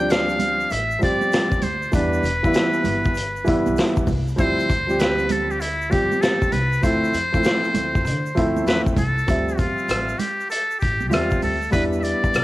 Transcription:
Already playing: upright bass D2, upright piano F3 G3, muted trumpet G5
0.00 upright piano C4 D4
0.10 muted trumpet F5, snare, closed hi-hat, shaker
0.29 shaker
0.39 closed hi-hat, high conga, low conga, shaker
0.60 shaker
0.70 upright bass A1, muted trumpet E5, closed hi-hat, shaker
0.91 shaker
0.99 upright piano F3 G3 C4 G4, muted trumpet D5, kick, closed hi-hat, shaker
1.21 high conga, shaker
1.32 snare, closed hi-hat, shaker
1.52 kick, shaker
1.62 upright bass D2, muted trumpet C5, closed hi-hat, low conga, shaker
1.82 shaker
1.92 upright bass E2, upright piano E3 G3 B3 D4, muted trumpet B4, kick, closed hi-hat, shaker
2.13 shaker
2.23 upright bass E1, closed hi-hat, shaker
2.43 upright piano E3 G3 B3 E4, kick, shaker
2.53 snare, closed hi-hat, shaker
2.73 shaker
2.84 upright bass G1, closed hi-hat, high conga, low conga, shaker
3.05 kick, shaker
3.15 closed hi-hat, shaker
3.36 shaker
3.44 upright piano E3 G3 B3 E4, kick, closed hi-hat, shaker
3.66 upright bass B1, high conga, shaker
3.76 snare, closed hi-hat, shaker
3.96 kick, shaker
4.07 upright bass C2, kick, open hi-hat, low conga, shaker
4.28 shaker
4.36 upright bass D2, upright piano F3 G3 C4 E4, muted trumpet C5, kick, closed hi-hat, shaker
4.59 shaker
4.69 kick, closed hi-hat, shaker
4.87 upright piano F3 G3 C4 G4, shaker
4.99 muted trumpet B4, snare, closed hi-hat, shaker
5.19 shaker
5.29 muted trumpet A4, closed hi-hat, high conga, low conga, shaker
5.51 muted trumpet G4, shaker
5.60 muted trumpet E4, closed hi-hat, shaker
5.82 shaker
5.89 upright piano F3 G3 C4 G4, muted trumpet G4, kick, closed hi-hat, shaker
6.12 high conga, shaker
6.21 muted trumpet A4, snare, closed hi-hat, shaker
6.42 kick, shaker
6.52 upright bass C2, muted trumpet B4, closed hi-hat, low conga, shaker
6.73 shaker
6.81 upright bass D2, upright piano F3 A3 C4 E4, muted trumpet C5, kick, closed hi-hat, shaker
7.04 shaker
7.13 upright bass F2, closed hi-hat, shaker
7.32 upright piano F3 A3 C4 E4, kick, shaker
7.44 snare, closed hi-hat, shaker
7.64 shaker
7.74 upright bass D2, closed hi-hat, high conga, low conga, shaker
7.95 kick, shaker
8.05 upright bass D3, closed hi-hat, shaker
8.26 shaker
8.35 upright bass D2, upright piano F3 A3 C4 E4, kick, closed hi-hat, shaker
8.57 high conga, shaker
8.66 upright bass E2, muted trumpet B4, snare, closed hi-hat, shaker
8.86 kick, shaker
8.96 upright bass C2, muted trumpet A4, kick, closed hi-hat, low conga, shaker
9.18 shaker
9.27 upright bass D2, upright piano F3 G3 C4 E5, kick, closed hi-hat, shaker
9.49 shaker
9.57 muted trumpet F4, kick, closed hi-hat, high conga, shaker
9.78 shaker
9.88 upright bass A1, cross-stick, closed hi-hat, shaker
10.08 shaker
10.19 muted trumpet G4, closed hi-hat, low conga, shaker
10.40 shaker
10.50 muted trumpet A4, closed hi-hat, shaker
10.71 shaker
10.79 upright bass A1, muted trumpet G4, kick, closed hi-hat, shaker
11.00 high conga, shaker
11.08 upright bass E2, upright piano G3 C4 F4, muted trumpet G4, low conga, shaker
11.13 muted trumpet F4, upright piano E5, cross-stick, closed hi-hat
11.31 kick, shaker
11.42 upright bass D2, muted trumpet A4, open hi-hat, low conga, shaker
11.62 shaker
11.71 upright bass E2, upright piano G3 B3 D4 E4, muted trumpet B4, kick, closed hi-hat, shaker
11.93 shaker
11.99 muted trumpet D5 E5, high conga, shaker
12.04 closed hi-hat
12.24 kick, shaker
12.34 upright bass B1, cross-stick, closed hi-hat, shaker

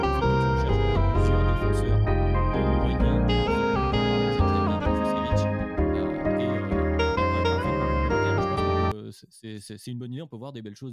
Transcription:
Already playing: tonewheel organ F3 C4 C#4 G5
0.03 upright bass C#2, tenor saxophone G4
0.21 upright bass C2, grand piano C3 G3 C4 E4 A#4, tonewheel organ E3 A#3, tenor saxophone A#4
0.64 grand piano G3, tenor saxophone A#4
0.68 upright bass G1, grand piano C4 E4 A#4, tenor saxophone G#4
0.96 upright bass F#1, tenor saxophone E4
1.14 upright bass F1, tonewheel organ F3 G#3 D#4, grand piano G3 D#4 F4 G#4, tenor saxophone F4
1.61 upright bass G1, grand piano G3 D#4 F4 G#4
1.88 upright bass G#1
2.07 upright bass F1, grand piano G3 D#4 F4 G4, clean electric guitar G4 D#5
2.35 clean electric guitar D#4 C5
2.53 upright bass C2, grand piano G3 D#4 F4 A#4, clean electric guitar C4 G#4
2.81 upright bass B1
2.99 upright bass A#1, grand piano A#2 G#3 C4 D4 A#4, tonewheel organ D3 A#3 C4 G#4
3.28 tenor saxophone G#4
3.45 upright bass D2, grand piano G#3 C4 D4 A#4, tenor saxophone A#4
3.73 upright bass C2, tenor saxophone G4
3.92 upright bass A#1, grand piano G#3 C4 D4 A#4, tenor saxophone G#4
4.39 upright bass F2, grand piano G#3 C4 D4 A#4, tenor saxophone G4
4.67 tenor saxophone D#4
4.81 tenor saxophone D4
4.85 upright bass D#2, grand piano D#3 G#3 C4 D#4 C5, tonewheel organ G#3 D#4, tenor saxophone D#4
5.31 upright bass G2, grand piano G#3 C4 D#4 C5
5.59 upright bass F2
5.77 upright bass D#2, grand piano D#3 G3 D#4 F4 C#5, tonewheel organ G3 C#4 F4
6.24 upright bass G2, grand piano G3 D#4 F4 D#5
6.70 upright bass D#2, grand piano G3 D#4 F4 C#5
6.99 tenor saxophone A#4
7.17 upright bass F2, grand piano G3 D#4 F4 C5, tenor saxophone C5
7.44 tenor saxophone A#4
7.58 tenor saxophone B4
7.63 upright bass C#2, grand piano D#3 G3 D#4 F4 C#5, tenor saxophone C5
8.10 upright bass G2, grand piano G3 D#4 F4 A#4, tenor saxophone A#4
8.38 upright bass F#2, tenor saxophone G4
8.56 upright bass F2, grand piano G3 D4 D#4 A4, tonewheel organ A3 D4 G4, tenor saxophone G4

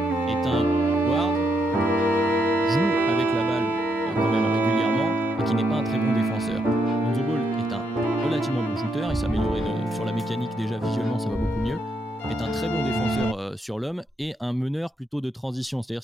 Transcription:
Already playing: grand piano F2 F3 D4 A4, cello D4, violin A4
0.12 cello C4
0.50 grand piano F2 F3 D4 A4, cello D4, violin F4
0.93 violin A4
1.34 violin A#4
1.73 grand piano G2 A#3 G4 A#4, cello E4
2.96 violin G4
3.37 violin A4
3.77 violin A#4
4.15 grand piano A2 C#4 G4 A#4, violin C#4, cello E4
5.38 grand piano A2 C#4 G4 A#4, cello A3, violin E4
6.64 grand piano A#2 D4 F4 A4, cello A#3, violin D4
7.08 violin G4
7.51 violin F4
7.95 grand piano A#2 D4 F4 G#4, cello D4
8.05 cello E4
8.14 cello D4
8.22 cello E4
8.31 cello D4
8.40 cello E4
8.49 cello D4
8.58 cello E4
8.66 cello D4
8.76 cello E4
8.85 cello D4
9.37 grand piano A2 D4 F4 A4, cello F3, violin A4
10.81 grand piano A2 C#4 E4 A4, violin A4
11.29 violin A#4
11.77 violin A4
12.23 grand piano D2, violin F5
12.47 grand piano A3
12.69 cello A3, grand piano F4
12.95 grand piano A2
13.19 grand piano A3

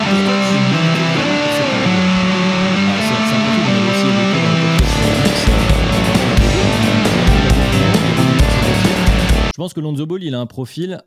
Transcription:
0.05 distorted electric guitar G2 D3 G3, lead electric guitar G3 G4
0.27 distorted electric guitar C3 G3 C4
0.50 distorted electric guitar C3 G3 C4
0.72 distorted electric guitar C3 G3 C4, lead electric guitar E3 E4
0.95 distorted electric guitar C3 G3 C4, lead electric guitar E3 E4
1.16 distorted electric guitar D2 A2 D3, lead electric guitar D4 D5
1.39 distorted electric guitar D2 A2 D3
1.62 distorted electric guitar D2 A2 D3
1.69 lead electric guitar C4
1.85 distorted electric guitar D2 A2 D3, lead electric guitar F#3 F#4
2.07 distorted electric guitar D2 A2 D3
2.29 distorted electric guitar D2 A2 D3
2.51 distorted electric guitar D2 A2 D3
2.74 distorted electric guitar G2 D3 G3, lead electric guitar G3 G4
2.97 distorted electric guitar G2 D3 G3, lead electric guitar A3 A4
3.20 distorted electric guitar G2 D3 G3
3.42 distorted electric guitar G2 D3 G3
3.66 distorted electric guitar G2 D3 G3, lead electric guitar G3 G4
3.87 distorted electric guitar C3 G3 C4
4.10 distorted electric guitar C3 G3 C4
4.32 distorted electric guitar C3 G3 C4, lead electric guitar E3 E4
4.56 distorted electric guitar C3 G3 C4
4.78 tuba D1, distorted electric guitar D2 A2 D3, lead electric guitar D4 D5, kick, crash
4.91 closed hi-hat
5.01 tuba D1, distorted electric guitar D2 A2 D3, closed hi-hat
5.14 closed hi-hat
5.23 tuba D1, distorted electric guitar D2 A2 D3, snare, closed hi-hat
5.36 closed hi-hat
5.47 tuba A1, distorted electric guitar D2 A2 D3, lead electric guitar F#3 F#4, kick, closed hi-hat
5.58 snare, closed hi-hat
5.69 tuba D1, distorted electric guitar D2 A2 D3, kick, closed hi-hat
5.91 tuba A1, distorted electric guitar D2 A2 D3, closed hi-hat
6.04 closed hi-hat
6.13 tuba C2, distorted electric guitar D2 A2 D3, snare, closed hi-hat
6.36 tuba G1, distorted electric guitar G2 D3 G3, lead electric guitar G3 G4, kick, crash
6.59 tuba G1, distorted electric guitar G2 D3 G3, lead electric guitar A3 A4
6.72 closed hi-hat
6.81 tuba G1, distorted electric guitar G2 D3 G3, closed hi-hat
7.04 tuba G1, distorted electric guitar G2 D3 G3, lead electric guitar G4, snare, closed hi-hat
7.27 tuba D2, distorted electric guitar G2 D3 G3, lead electric guitar G3 G4, kick, closed hi-hat
7.49 tuba C2, distorted electric guitar C3 G3 C4, kick, closed hi-hat
7.61 closed hi-hat
7.71 tuba G2, distorted electric guitar C3 G3 C4, lead electric guitar F#3 F#4, closed hi-hat
7.94 tuba A1, distorted electric guitar C3 G3 C4, lead electric guitar E3 E4, snare, closed hi-hat
8.17 distorted electric guitar C3 G3 C4, tuba C3, closed hi-hat
8.38 tuba D1, distorted electric guitar D2 A2 D3, lead electric guitar D4 D5, kick, closed hi-hat
8.50 closed hi-hat
8.62 tuba D1, distorted electric guitar D2 A2 D3, lead electric guitar F#3 F#4, closed hi-hat
8.74 closed hi-hat
8.84 tuba D1, distorted electric guitar D2 A2 D3, snare, closed hi-hat
8.96 closed hi-hat
9.06 tuba A1, distorted electric guitar D2 A2 D3, kick, closed hi-hat
9.18 snare, closed hi-hat
9.29 tuba D1, distorted electric guitar D2 A2 D3, lead electric guitar A3 A4, kick, closed hi-hat

